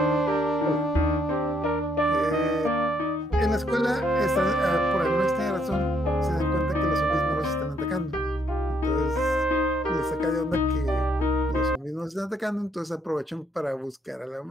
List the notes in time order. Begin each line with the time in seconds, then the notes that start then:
Already playing: D#2 D#3 D4 C5
0.27 G4 A#4
0.61 D#3
0.95 D#2 D#3
1.29 C4 G4
1.64 D4 A#4
1.97 D4 D5
2.31 D#3 D#5
2.65 A#3 D5
2.99 D#4
3.31 D2 C4 G#4
3.67 G4 A#4
4.02 F4 C5
4.36 D4 D5
4.70 F4
5.04 G4 C5
5.38 F4
5.71 D2 F4
6.05 D4 G#4
6.39 D#4 C5
6.72 D#4 D5
7.09 F4
7.44 C4
7.78 D#4
8.13 C2 D#4 G4
8.48 F4 G4
8.82 D#4 A#4
9.16 C4 C5
9.51 D#4
9.84 G4 A#4
10.20 D#4
10.52 C2 D#4
10.87 G4 D5
11.21 D#4 A#4
11.54 D#4 C5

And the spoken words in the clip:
Hola. Eh, en la escuela, está, ah, por alguna extraña razón, se dan cuenta que los zombies no los están atacando. Entonces, les saca de onda que los zombies no los están atacando, entonces aprovechan para buscar a la.